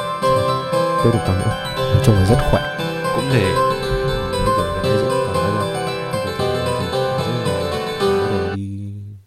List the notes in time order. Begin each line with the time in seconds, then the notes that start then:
Already playing: E4 D5
0.22 C3 E4 C5
0.36 D5
0.48 E5
0.72 E3 C5
0.98 D5
1.13 F#5
1.25 E5
1.40 F#5
1.51 G5
1.65 B5
1.77 C3 E4 A5
2.02 E5
2.15 G5
2.28 D3 F#5
2.42 A5
2.53 G5
2.79 E3 A5
3.04 C5
3.19 B4
3.30 C3 E4 A4
3.44 B4
3.56 C5
3.71 A4
3.83 G4
4.08 A4
4.33 B4
4.46 C5
4.58 D5
4.84 C3 G4 E5
5.10 B4
5.35 E3 C5
5.60 D5
5.75 F#5
5.87 E5
6.13 C5
6.27 A4
6.39 B2 G4
6.55 A4
6.66 B4
6.81 A4
6.92 C3 G4
7.18 E3 A4
7.45 D3 B4
7.60 A4
7.72 A3 F#4
7.87 A4
8.00 G3 B3 D4 G4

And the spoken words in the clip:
sẽ tiếp tục tăng nữa. Nói chung là rất khỏe. Cũng để như kiểu là vừa nãy Dũng có nói là như kiểu thời buổi này thì cũng có rất là nhiều người họ bắt đầu đi